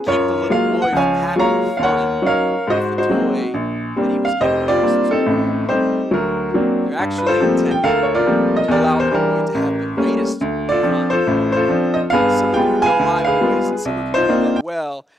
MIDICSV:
0, 0, Header, 1, 2, 480
1, 0, Start_track
1, 0, Tempo, 430725
1, 60, Time_signature, 4, 2, 24, 8
1, 16280, End_track
2, 0, Start_track
2, 0, Title_t, "Upright piano"
2, 0, Program_c, 0, 0
2, 72, Note_on_c, 0, 42, 55
2, 87, Note_on_c, 0, 73, 82
2, 93, Note_on_c, 0, 65, 60
2, 94, Note_on_c, 0, 70, 62
2, 486, Note_off_c, 0, 42, 0
2, 543, Note_off_c, 0, 65, 0
2, 554, Note_on_c, 0, 56, 43
2, 558, Note_on_c, 0, 54, 45
2, 560, Note_on_c, 0, 58, 44
2, 560, Note_on_c, 0, 65, 47
2, 571, Note_off_c, 0, 73, 0
2, 577, Note_on_c, 0, 77, 87
2, 864, Note_off_c, 0, 77, 0
2, 890, Note_off_c, 0, 56, 0
2, 892, Note_off_c, 0, 54, 0
2, 893, Note_off_c, 0, 58, 0
2, 893, Note_off_c, 0, 65, 0
2, 911, Note_on_c, 0, 78, 81
2, 999, Note_off_c, 0, 70, 0
2, 1030, Note_on_c, 0, 37, 55
2, 1031, Note_on_c, 0, 53, 53
2, 1052, Note_off_c, 0, 78, 0
2, 1077, Note_on_c, 0, 80, 82
2, 1078, Note_on_c, 0, 77, 56
2, 1079, Note_on_c, 0, 73, 58
2, 1448, Note_off_c, 0, 37, 0
2, 1449, Note_off_c, 0, 53, 0
2, 1502, Note_off_c, 0, 80, 0
2, 1515, Note_on_c, 0, 54, 42
2, 1519, Note_on_c, 0, 65, 47
2, 1520, Note_on_c, 0, 56, 39
2, 1524, Note_on_c, 0, 58, 39
2, 1538, Note_off_c, 0, 73, 0
2, 1541, Note_off_c, 0, 77, 0
2, 1554, Note_on_c, 0, 73, 64
2, 1554, Note_on_c, 0, 82, 88
2, 1558, Note_on_c, 0, 77, 63
2, 1853, Note_off_c, 0, 54, 0
2, 1855, Note_off_c, 0, 65, 0
2, 1856, Note_off_c, 0, 56, 0
2, 1857, Note_off_c, 0, 58, 0
2, 1934, Note_off_c, 0, 82, 0
2, 1957, Note_off_c, 0, 77, 0
2, 1974, Note_on_c, 0, 77, 66
2, 1982, Note_off_c, 0, 73, 0
2, 1996, Note_on_c, 0, 39, 57
2, 2008, Note_off_c, 0, 77, 0
2, 2038, Note_on_c, 0, 78, 85
2, 2049, Note_on_c, 0, 70, 58
2, 2049, Note_on_c, 0, 73, 64
2, 2413, Note_off_c, 0, 39, 0
2, 2474, Note_on_c, 0, 54, 48
2, 2479, Note_on_c, 0, 61, 42
2, 2482, Note_on_c, 0, 63, 54
2, 2509, Note_off_c, 0, 73, 0
2, 2511, Note_off_c, 0, 78, 0
2, 2515, Note_off_c, 0, 70, 0
2, 2524, Note_on_c, 0, 77, 80
2, 2525, Note_on_c, 0, 73, 59
2, 2531, Note_on_c, 0, 70, 63
2, 2815, Note_off_c, 0, 54, 0
2, 2817, Note_off_c, 0, 61, 0
2, 2819, Note_off_c, 0, 63, 0
2, 2950, Note_off_c, 0, 73, 0
2, 2953, Note_off_c, 0, 70, 0
2, 2977, Note_on_c, 0, 44, 58
2, 2995, Note_off_c, 0, 77, 0
2, 3009, Note_on_c, 0, 72, 54
2, 3010, Note_on_c, 0, 66, 54
2, 3011, Note_on_c, 0, 75, 88
2, 3078, Note_off_c, 0, 75, 0
2, 3305, Note_off_c, 0, 72, 0
2, 3309, Note_off_c, 0, 66, 0
2, 3322, Note_on_c, 0, 72, 68
2, 3323, Note_on_c, 0, 63, 55
2, 3326, Note_on_c, 0, 66, 53
2, 3387, Note_off_c, 0, 44, 0
2, 3448, Note_on_c, 0, 54, 45
2, 3453, Note_on_c, 0, 56, 41
2, 3457, Note_on_c, 0, 58, 41
2, 3457, Note_on_c, 0, 60, 53
2, 3751, Note_off_c, 0, 72, 0
2, 3784, Note_off_c, 0, 54, 0
2, 3786, Note_off_c, 0, 56, 0
2, 3788, Note_off_c, 0, 58, 0
2, 3788, Note_off_c, 0, 60, 0
2, 3898, Note_off_c, 0, 63, 0
2, 3900, Note_off_c, 0, 66, 0
2, 3943, Note_on_c, 0, 34, 59
2, 4351, Note_off_c, 0, 34, 0
2, 4418, Note_on_c, 0, 55, 49
2, 4421, Note_on_c, 0, 60, 41
2, 4424, Note_on_c, 0, 58, 41
2, 4427, Note_on_c, 0, 62, 54
2, 4734, Note_on_c, 0, 77, 79
2, 4750, Note_off_c, 0, 55, 0
2, 4752, Note_off_c, 0, 60, 0
2, 4753, Note_off_c, 0, 58, 0
2, 4755, Note_off_c, 0, 62, 0
2, 4877, Note_off_c, 0, 77, 0
2, 4910, Note_on_c, 0, 29, 55
2, 4912, Note_on_c, 0, 75, 90
2, 4920, Note_on_c, 0, 72, 61
2, 4926, Note_on_c, 0, 67, 65
2, 5211, Note_off_c, 0, 67, 0
2, 5217, Note_on_c, 0, 74, 101
2, 5228, Note_on_c, 0, 67, 58
2, 5229, Note_on_c, 0, 65, 67
2, 5232, Note_off_c, 0, 75, 0
2, 5317, Note_off_c, 0, 29, 0
2, 5380, Note_on_c, 0, 55, 43
2, 5381, Note_on_c, 0, 58, 44
2, 5387, Note_on_c, 0, 60, 44
2, 5389, Note_on_c, 0, 62, 50
2, 5660, Note_off_c, 0, 74, 0
2, 5687, Note_off_c, 0, 60, 0
2, 5694, Note_on_c, 0, 69, 78
2, 5699, Note_on_c, 0, 63, 54
2, 5704, Note_on_c, 0, 60, 56
2, 5712, Note_off_c, 0, 55, 0
2, 5713, Note_off_c, 0, 58, 0
2, 5717, Note_off_c, 0, 62, 0
2, 5812, Note_off_c, 0, 67, 0
2, 5813, Note_off_c, 0, 65, 0
2, 5820, Note_off_c, 0, 72, 0
2, 5861, Note_on_c, 0, 33, 57
2, 5867, Note_on_c, 0, 45, 61
2, 6272, Note_off_c, 0, 33, 0
2, 6276, Note_off_c, 0, 45, 0
2, 6285, Note_off_c, 0, 69, 0
2, 6325, Note_off_c, 0, 63, 0
2, 6332, Note_off_c, 0, 60, 0
2, 6337, Note_on_c, 0, 72, 76
2, 6338, Note_on_c, 0, 55, 49
2, 6338, Note_on_c, 0, 67, 55
2, 6341, Note_on_c, 0, 63, 60
2, 6345, Note_on_c, 0, 57, 48
2, 6349, Note_on_c, 0, 60, 57
2, 6672, Note_off_c, 0, 55, 0
2, 6675, Note_off_c, 0, 57, 0
2, 6678, Note_off_c, 0, 60, 0
2, 6780, Note_off_c, 0, 67, 0
2, 6780, Note_off_c, 0, 72, 0
2, 6782, Note_off_c, 0, 63, 0
2, 6809, Note_on_c, 0, 38, 58
2, 6809, Note_on_c, 0, 54, 55
2, 6839, Note_on_c, 0, 70, 68
2, 6843, Note_on_c, 0, 66, 45
2, 7226, Note_off_c, 0, 38, 0
2, 7226, Note_off_c, 0, 54, 0
2, 7290, Note_on_c, 0, 54, 47
2, 7293, Note_on_c, 0, 58, 42
2, 7293, Note_on_c, 0, 60, 46
2, 7294, Note_on_c, 0, 62, 52
2, 7582, Note_off_c, 0, 70, 0
2, 7628, Note_off_c, 0, 54, 0
2, 7630, Note_off_c, 0, 58, 0
2, 7630, Note_off_c, 0, 60, 0
2, 7630, Note_off_c, 0, 62, 0
2, 7741, Note_off_c, 0, 66, 0
2, 7786, Note_on_c, 0, 43, 61
2, 8003, Note_on_c, 0, 71, 67
2, 8096, Note_on_c, 0, 72, 90
2, 8100, Note_off_c, 0, 71, 0
2, 8115, Note_on_c, 0, 65, 62
2, 8117, Note_on_c, 0, 69, 57
2, 8195, Note_off_c, 0, 43, 0
2, 8250, Note_on_c, 0, 53, 48
2, 8254, Note_on_c, 0, 57, 48
2, 8257, Note_on_c, 0, 55, 45
2, 8257, Note_on_c, 0, 58, 46
2, 8260, Note_on_c, 0, 60, 53
2, 8540, Note_off_c, 0, 72, 0
2, 8587, Note_off_c, 0, 53, 0
2, 8589, Note_off_c, 0, 57, 0
2, 8591, Note_off_c, 0, 55, 0
2, 8591, Note_off_c, 0, 58, 0
2, 8591, Note_on_c, 0, 79, 92
2, 8592, Note_off_c, 0, 60, 0
2, 8725, Note_off_c, 0, 69, 0
2, 8727, Note_off_c, 0, 79, 0
2, 8730, Note_on_c, 0, 38, 61
2, 8733, Note_on_c, 0, 77, 93
2, 8741, Note_on_c, 0, 69, 69
2, 8745, Note_on_c, 0, 70, 67
2, 8947, Note_on_c, 0, 73, 62
2, 8954, Note_off_c, 0, 77, 0
2, 9017, Note_off_c, 0, 65, 0
2, 9051, Note_off_c, 0, 73, 0
2, 9065, Note_off_c, 0, 70, 0
2, 9079, Note_on_c, 0, 74, 86
2, 9082, Note_on_c, 0, 65, 61
2, 9082, Note_on_c, 0, 70, 67
2, 9145, Note_off_c, 0, 38, 0
2, 9209, Note_on_c, 0, 53, 47
2, 9209, Note_on_c, 0, 55, 45
2, 9214, Note_on_c, 0, 58, 46
2, 9216, Note_on_c, 0, 57, 49
2, 9217, Note_on_c, 0, 60, 59
2, 9544, Note_on_c, 0, 75, 84
2, 9546, Note_off_c, 0, 53, 0
2, 9546, Note_off_c, 0, 55, 0
2, 9548, Note_off_c, 0, 58, 0
2, 9549, Note_off_c, 0, 57, 0
2, 9550, Note_off_c, 0, 60, 0
2, 9557, Note_off_c, 0, 74, 0
2, 9647, Note_off_c, 0, 69, 0
2, 9658, Note_off_c, 0, 65, 0
2, 9658, Note_off_c, 0, 70, 0
2, 9677, Note_on_c, 0, 40, 70
2, 9697, Note_off_c, 0, 75, 0
2, 9706, Note_on_c, 0, 67, 62
2, 9708, Note_on_c, 0, 70, 67
2, 9711, Note_on_c, 0, 74, 94
2, 9780, Note_off_c, 0, 74, 0
2, 10027, Note_on_c, 0, 72, 79
2, 10097, Note_off_c, 0, 40, 0
2, 10156, Note_on_c, 0, 52, 54
2, 10159, Note_on_c, 0, 55, 52
2, 10165, Note_on_c, 0, 62, 64
2, 10171, Note_off_c, 0, 67, 0
2, 10175, Note_off_c, 0, 70, 0
2, 10178, Note_off_c, 0, 72, 0
2, 10188, Note_on_c, 0, 67, 50
2, 10192, Note_on_c, 0, 70, 74
2, 10498, Note_off_c, 0, 52, 0
2, 10499, Note_off_c, 0, 55, 0
2, 10502, Note_off_c, 0, 62, 0
2, 10638, Note_on_c, 0, 33, 66
2, 10932, Note_off_c, 0, 67, 0
2, 10934, Note_off_c, 0, 70, 0
2, 11056, Note_off_c, 0, 33, 0
2, 11110, Note_on_c, 0, 57, 49
2, 11111, Note_on_c, 0, 55, 49
2, 11116, Note_on_c, 0, 58, 49
2, 11121, Note_on_c, 0, 61, 60
2, 11453, Note_off_c, 0, 57, 0
2, 11454, Note_off_c, 0, 55, 0
2, 11456, Note_off_c, 0, 58, 0
2, 11459, Note_off_c, 0, 61, 0
2, 11601, Note_on_c, 0, 38, 65
2, 11910, Note_on_c, 0, 74, 96
2, 11941, Note_on_c, 0, 69, 53
2, 11942, Note_on_c, 0, 65, 56
2, 12016, Note_off_c, 0, 38, 0
2, 12069, Note_on_c, 0, 53, 53
2, 12077, Note_on_c, 0, 60, 51
2, 12084, Note_on_c, 0, 62, 58
2, 12370, Note_on_c, 0, 72, 84
2, 12384, Note_off_c, 0, 69, 0
2, 12389, Note_off_c, 0, 65, 0
2, 12400, Note_on_c, 0, 69, 57
2, 12406, Note_on_c, 0, 65, 58
2, 12409, Note_off_c, 0, 74, 0
2, 12411, Note_off_c, 0, 53, 0
2, 12415, Note_off_c, 0, 60, 0
2, 12418, Note_off_c, 0, 62, 0
2, 12557, Note_on_c, 0, 33, 64
2, 12559, Note_on_c, 0, 45, 64
2, 12825, Note_off_c, 0, 72, 0
2, 12842, Note_on_c, 0, 72, 80
2, 12868, Note_off_c, 0, 65, 0
2, 12876, Note_off_c, 0, 69, 0
2, 12885, Note_on_c, 0, 65, 61
2, 12893, Note_on_c, 0, 69, 59
2, 12972, Note_off_c, 0, 33, 0
2, 12974, Note_off_c, 0, 45, 0
2, 13026, Note_on_c, 0, 53, 53
2, 13032, Note_on_c, 0, 60, 44
2, 13036, Note_on_c, 0, 62, 51
2, 13303, Note_on_c, 0, 75, 83
2, 13353, Note_off_c, 0, 72, 0
2, 13359, Note_off_c, 0, 75, 0
2, 13368, Note_off_c, 0, 53, 0
2, 13371, Note_off_c, 0, 60, 0
2, 13373, Note_off_c, 0, 62, 0
2, 13472, Note_off_c, 0, 65, 0
2, 13476, Note_off_c, 0, 69, 0
2, 13485, Note_on_c, 0, 77, 96
2, 13512, Note_on_c, 0, 59, 65
2, 13515, Note_on_c, 0, 43, 64
2, 13526, Note_on_c, 0, 68, 71
2, 13529, Note_on_c, 0, 71, 69
2, 13928, Note_off_c, 0, 59, 0
2, 13930, Note_off_c, 0, 43, 0
2, 13972, Note_on_c, 0, 79, 98
2, 13992, Note_off_c, 0, 77, 0
2, 13996, Note_on_c, 0, 56, 48
2, 13998, Note_on_c, 0, 55, 51
2, 14001, Note_on_c, 0, 65, 55
2, 14004, Note_on_c, 0, 59, 50
2, 14287, Note_on_c, 0, 80, 117
2, 14314, Note_off_c, 0, 79, 0
2, 14320, Note_off_c, 0, 71, 0
2, 14331, Note_off_c, 0, 56, 0
2, 14332, Note_off_c, 0, 55, 0
2, 14333, Note_on_c, 0, 77, 70
2, 14334, Note_off_c, 0, 65, 0
2, 14335, Note_off_c, 0, 59, 0
2, 14337, Note_on_c, 0, 71, 68
2, 14431, Note_off_c, 0, 68, 0
2, 14480, Note_on_c, 0, 38, 61
2, 14744, Note_off_c, 0, 77, 0
2, 14744, Note_off_c, 0, 80, 0
2, 14761, Note_on_c, 0, 77, 85
2, 14768, Note_off_c, 0, 71, 0
2, 14785, Note_on_c, 0, 71, 63
2, 14795, Note_on_c, 0, 68, 67
2, 14891, Note_off_c, 0, 38, 0
2, 14940, Note_on_c, 0, 55, 49
2, 14947, Note_on_c, 0, 56, 44
2, 14947, Note_on_c, 0, 59, 44
2, 14948, Note_on_c, 0, 65, 53
2, 15220, Note_off_c, 0, 77, 0
2, 15281, Note_off_c, 0, 55, 0
2, 15285, Note_off_c, 0, 56, 0
2, 15285, Note_off_c, 0, 59, 0
2, 15286, Note_off_c, 0, 65, 0
2, 15378, Note_off_c, 0, 71, 0
2, 15383, Note_off_c, 0, 68, 0
2, 15438, Note_on_c, 0, 36, 64
2, 15757, Note_on_c, 0, 72, 97
2, 15769, Note_on_c, 0, 63, 59
2, 15780, Note_on_c, 0, 65, 64
2, 15848, Note_off_c, 0, 36, 0
2, 15914, Note_off_c, 0, 63, 0
2, 15914, Note_off_c, 0, 65, 0
2, 15922, Note_on_c, 0, 58, 55
2, 15926, Note_on_c, 0, 62, 45
2, 15929, Note_on_c, 0, 60, 50
2, 15930, Note_on_c, 0, 63, 51
2, 15931, Note_on_c, 0, 65, 60
2, 16198, Note_off_c, 0, 72, 0
2, 16226, Note_on_c, 0, 79, 88
2, 16251, Note_off_c, 0, 58, 0
2, 16253, Note_off_c, 0, 62, 0
2, 16254, Note_off_c, 0, 60, 0
2, 16255, Note_off_c, 0, 63, 0
2, 16255, Note_off_c, 0, 65, 0
2, 16280, Note_off_c, 0, 79, 0
2, 16280, End_track
0, 0, End_of_file